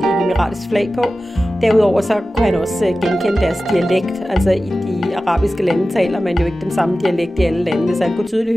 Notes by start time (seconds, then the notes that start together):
0.02 A#3 D4 G4 A#4 D5 G5 A#5
0.20 A#4 D5 A#5
0.36 A#2, bombo rim, bombo low
0.70 A#3 D4 F4
1.03 A#3 D4 F4, bombo rim
1.20 bombo rim
1.35 F2, bombo low
1.70 A#3 D4 F4, bombo rim
2.03 A#3 D4 F4
2.36 F2 A4 C5, bombo rim, bombo low
2.70 A3 C4 F4
3.02 A3 C4 F4 C5 F5, bombo rim
3.11 F5
3.20 F5, bombo rim
3.28 F5
3.35 C3 F5, bombo low
3.43 F5
3.50 F5
3.59 F5
3.65 A3 C4 F5, bombo rim
3.70 F4
3.74 F5
3.82 F5
3.89 F5
4.03 A3 C4 F4
4.36 G2, bombo rim, bombo low
4.70 A#3 D4 G4
5.03 A#3 D4 G4, bombo rim
5.21 bombo rim
5.37 D3, bombo low
5.70 A#3 D4 G4, bombo rim
6.03 A#3 D4 G4
6.37 D#3, bombo rim, bombo low
6.69 A#3 D#4 G4, bombo rim
7.03 A#3 D#4 G4, bombo rim
7.37 A#2, bombo rim, bombo low
7.71 A#3 D#4 G4 D5, bombo rim
7.87 C5
8.04 A#3 D#4 G4 A#4, bombo rim